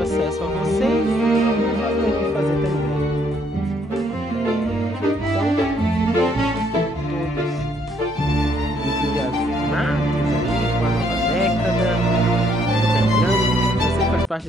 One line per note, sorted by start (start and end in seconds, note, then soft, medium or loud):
0.00 1.16 G4 soft
0.00 1.16 A#4 soft
0.09 2.35 D#2 soft
0.09 0.17 G3 medium
0.09 0.27 D#4 soft
0.09 0.64 A#4 medium
0.09 0.27 A#4 soft
0.09 0.27 G5 soft
0.28 0.47 G4 soft
0.28 0.47 D#5 soft
0.38 0.47 F3 soft
0.47 0.65 D#3 medium
0.47 0.65 D#4 soft
0.47 0.65 A#4 soft
0.47 0.65 G5 soft
0.65 0.84 G3 medium
0.65 0.84 G4 soft
0.65 1.21 G4 medium
0.65 0.84 D#5 soft
0.84 1.02 A#3 medium
0.84 1.01 D#4 soft
0.84 1.01 A#4 soft
0.84 1.01 G5 soft
1.01 1.20 A3 medium
1.01 1.21 G4 soft
1.01 1.20 D#5 soft
1.20 1.48 A#3 medium
1.20 1.77 D#4 medium
1.20 1.38 D#4 medium
1.20 1.73 G4 soft
1.20 1.73 A#4 medium
1.20 1.38 A#4 soft
1.20 1.38 D#5 soft
1.39 1.58 G4 soft
1.39 1.58 C#5 soft
1.39 1.58 D#5 soft
1.49 1.58 A3 medium
1.57 1.77 G3 medium
1.57 1.77 D#4 soft
1.57 1.77 A#4 soft
1.57 1.76 D#5 soft
1.76 2.05 A#3 medium
1.76 2.35 C#4 medium
1.76 1.96 G4 medium
1.76 2.34 G4 medium
1.76 2.34 A#4 medium
1.76 1.95 C#5 medium
1.76 1.96 D#5 medium
1.96 2.14 D#4 soft
1.96 2.14 A#4 soft
1.96 2.14 D#5 soft
2.05 2.09 A3 medium
2.14 2.34 G3 medium
2.14 2.35 G4 soft
2.14 2.34 C#5 soft
2.14 2.35 D#5 soft
2.34 3.32 D2 soft
2.34 3.31 D3 medium
2.34 2.53 D4 soft
2.34 3.22 D4 soft
2.34 2.93 G4 soft
2.34 2.53 A#4 soft
2.34 2.93 A#4 soft
2.34 2.53 G5 soft
2.54 2.74 G4 soft
2.54 2.74 D5 soft
2.73 2.94 D4 soft
2.73 2.94 A#4 soft
2.73 2.93 G5 soft
2.93 3.33 F#4 soft
2.93 3.21 F#4 soft
2.93 3.33 A4 soft
2.93 3.12 F#5 soft
3.13 3.33 D5 soft
3.23 3.27 G4 soft
3.31 3.41 A4 soft
3.31 3.52 F#5 soft
3.52 3.98 E2 medium
3.52 3.79 G3 medium
3.82 3.91 A3 soft
3.90 4.09 A#3 medium
3.90 3.97 C#4 soft
3.90 4.00 G4 soft
3.90 4.00 A4 soft
3.90 3.98 A4 soft
3.90 3.99 C#5 soft
4.09 4.55 F2 medium
4.09 4.28 C4 medium
4.09 4.62 F4 soft
4.27 4.47 A#3 medium
4.46 4.66 A3 medium
4.46 4.55 D4 soft
4.46 4.56 F4 soft
4.46 4.55 A4 soft
4.46 4.54 A4 soft
4.46 4.56 D5 soft
4.65 5.10 G2 medium
4.65 4.94 A#3 medium
4.65 5.20 D#4 soft
4.94 4.98 C4 medium
5.02 5.10 D4 medium
5.02 5.12 D#4 soft
5.02 5.10 D#4 medium
5.02 5.11 G4 soft
5.02 5.10 G4 medium
5.02 5.12 A#4 soft
5.21 5.66 G2 medium
5.21 5.39 E4 medium
5.21 5.78 G4 medium
5.40 5.59 D4 medium
5.58 5.77 C#4 medium
5.58 5.66 C#4 medium
5.58 5.67 E4 medium
5.58 5.67 A4 medium
5.58 5.66 A4 medium
5.58 5.67 C#5 medium
5.77 6.23 F2 medium
5.77 6.06 A3 medium
5.77 6.94 A4 medium
6.07 6.11 A#3 medium
6.14 6.35 C4 medium
6.14 6.23 D4 medium
6.14 6.24 F4 medium
6.14 6.24 A4 medium
6.14 6.23 A4 medium
6.14 6.25 D5 medium
6.35 6.83 A1 medium
6.35 6.55 C#4 medium
6.54 6.62 A3 medium
6.73 6.83 E3 medium
6.73 6.84 E4 medium
6.73 6.82 E4 soft
6.73 6.84 A4 medium
6.73 6.82 A4 medium
6.73 6.85 E5 medium
6.95 7.45 D2 medium
6.95 7.56 D3 medium
6.95 7.53 F4 soft
7.37 7.47 F4 soft
7.37 7.45 F4 soft
7.37 7.47 A4 soft
7.37 7.45 A4 soft
7.37 7.46 D5 soft
7.37 7.56 E5 medium
7.58 8.06 A1 soft
7.58 7.67 F4 soft
7.58 7.99 F5 soft
7.90 7.99 G4 soft
7.98 8.06 F4 soft
7.98 8.08 F4 soft
7.98 8.17 A4 soft
7.98 8.06 A4 soft
7.98 8.08 A4 soft
7.98 8.08 D5 soft
7.98 8.19 G5 medium
8.18 8.73 D2 medium
8.18 8.72 D3 medium
8.18 8.73 D3 medium
8.18 9.29 A3 soft
8.18 8.72 D4 soft
8.18 8.73 F4 soft
8.18 10.41 A4 medium
8.18 8.58 A5 medium
8.57 8.76 A#5 medium
8.76 9.32 C#2 soft
8.76 9.32 C#3 medium
8.76 9.29 E4 medium
8.76 9.30 E4 soft
8.76 9.13 A5 medium
9.14 9.21 A5 medium
9.32 10.43 D2 medium
9.32 10.43 D3 medium
9.32 11.53 F3 medium
9.32 10.97 D4 medium
9.32 11.53 F4 medium
9.32 9.40 G5 medium
9.52 9.71 F5 medium
9.71 9.90 C5 medium
9.89 10.26 D5 medium
10.26 10.45 E5 medium
10.45 11.00 A#1 medium
10.45 11.00 A#2 medium
10.45 10.97 A#4 medium
10.45 10.82 F5 medium
10.83 11.01 G5 medium
11.01 11.57 A1 medium
11.01 11.57 A2 medium
11.01 11.53 C4 medium
11.01 11.53 C5 medium
11.01 11.38 F5 loud
11.39 11.57 F5 medium
11.57 12.69 A#1 medium
11.57 12.69 A#2 medium
11.57 12.65 F3 medium
11.57 13.20 D4 medium
11.57 12.65 F4 medium
11.57 12.65 A#4 medium
11.57 11.75 E5 medium
11.77 11.95 D5 medium
11.96 12.14 E5 medium
12.15 12.51 F5 medium
12.51 12.69 G5 medium
12.68 13.23 A1 medium
12.68 13.23 A2 medium
12.68 13.20 F#3 medium
12.68 13.76 D4 medium
12.68 13.20 C5 medium
12.68 13.06 A5 medium
13.06 13.24 C6 medium
13.23 13.80 B1 medium
13.23 13.80 B2 medium
13.23 14.25 G3 medium
13.23 14.25 B3 medium
13.23 14.25 B4 medium
13.23 13.60 B5 loud
13.62 13.69 B5 loud
13.80 14.25 E1 medium
13.80 14.25 E2 medium
13.80 14.25 E4 medium
13.80 13.88 A5 loud
14.00 14.07 G5 medium
14.19 14.25 D5 medium